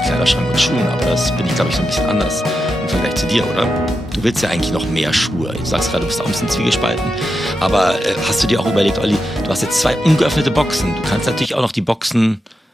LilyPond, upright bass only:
\new Staff \with { instrumentName = "Upright bass" } { \clef bass \time 4/4 \key gis \minor \tempo 4 = 126 b,,8 b,,8. r16 b,,8 b,,8 b,,8 b,,8 cis,8 | dis,8 dis,8. r16 dis,8 gis,,8 gis,,8 gis,,8 fis,,8 | gis,,8 gis,,8 gis,,8 gis,,8. r16 gis,,8 fis,,8 e,,8 | fis,,8 r16 fis,,16 fis,,8 fis,8 fis,,8 fis,,8 fis,,8 fis,,8 |
fis,,8 r16 fis,,16 fis,,8 fis,8 fis,,8 fis,,8 fis,,8 gis,,8~ | gis,,8 r16 gis,,16 gis,,8 gis,8 gis,,8 gis,,8 gis,,8 gis,,8 | }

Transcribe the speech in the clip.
Kleiderschrank mit Schuhen, aber das bin ich, glaube ich, so ein bisschen anders im Vergleich zu dir, oder? Du willst ja eigentlich noch mehr Schuhe. Du sagst gerade, du bist auch ein bisschen zwiegespalten. Aber äh, hast du dir auch überlegt, Olli, du hast jetzt zwei ungeöffnete Boxen. Du kannst natürlich auch noch die Boxen